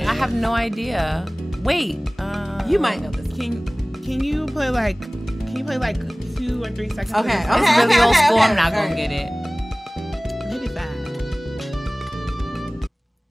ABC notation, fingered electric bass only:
X:1
M:4/4
L:1/16
Q:"Swing 16ths" 1/4=112
K:Em
V:1 name="Fingered electric bass" clef=bass
E,,,3 D,,2 z E,,,2 E,,3 B,,,2 z D,, z | E,,,3 D,,2 z E,,,2 E,,3 B,,,2 z G,,, z | A,,,3 G,,,2 z A,,,2 A,,3 E,,2 z ^A,,, z | B,,,3 A,,,2 z B,,,2 B,,3 F,,2 z A,, z |
[K:Edor] E,, z E,,2 D,, E,,2 z3 E,, z B,,,2 z D,, | C,,2 C,2 z C,, C,2 =C,,2 _B,,,3 B,,,2 z |]